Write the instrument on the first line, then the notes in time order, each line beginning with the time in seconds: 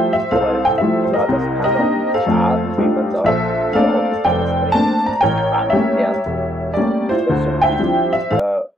honky-tonk piano
Already playing: F3 G3 A3 E4 A4 C5 E5 G5
0.13 E5
0.31 C2 A4 C5 F5
0.65 G5
0.78 F3 G3 A3 E5
0.82 E4
1.04 C5
1.13 G4 A#4 D#5
1.29 C2 C3
1.64 G4 A#4 D#5
1.78 A#3 C4 D4 D#4
2.14 A4 C5 F5
2.27 F2 A3
2.78 G3 A3 D4 D#4 F4
3.24 A#1 A4 C5 E5
3.73 A3 A#3 C4 D4 A4 D5 F5
4.25 F1 C5 D5 G5
4.72 A3 A#3 C4 D4 A5
5.06 A#5
5.21 A1 A#4 C#5 G5
5.70 G3 A3 A#3 G4 C#5 E5
5.75 C#4
6.26 E1
6.74 G3 A3 A#3 C#4 D5
7.09 E4 F4 C5
7.29 D2 D3
7.62 C5 E5 G5
7.79 F3 G3 C4 D4 E4
8.13 E5
8.30 A1 A4 C5 F5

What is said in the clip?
so als, ja, das kann auch nicht schaden, wenn man da über autogenes Training sich entspannen lernt. Ich persönlich äh,